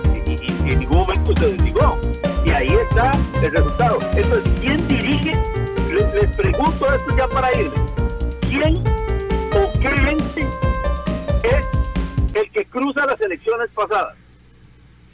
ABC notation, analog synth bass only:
X:1
M:4/4
L:1/16
Q:1/4=136
K:Cdor
V:1 name="Analog synth bass" clef=bass
E,, z E,, z2 E,, E,, z E,, z E,, E,, E,, z E,, z | B,,, z B,,, z2 B,,, B,,, z B,,, z B,,, B,,, C,, z C,, z | E,, z E,, z2 E,, E,, z B,,, z B,,, B,,, B,,, z B,,, z | B,,, z B,,, z B,,, z B,,, z B,,, z B,,, z B,,, z B,,, z |
B,,, z B,,, z B,,, z B,,, z B,,, z B,,, z B,,, z B,,,2- | B,,, z B,,, z B,,, z B,,, z B,,, z B,,, z B,,, z B,,, z | B,,, z B,,, z B,,, z B,,, z B,,, z B,,, z A,,, z A,,, z |]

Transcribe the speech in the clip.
Y, y- y en ningún momento se desligó. Y ahí está el resultado. Entonces, ¿quién dirige? Le- les pregunto esto ya para irme. ¿Quién o qué ente es el que cruza las elecciones pasadas?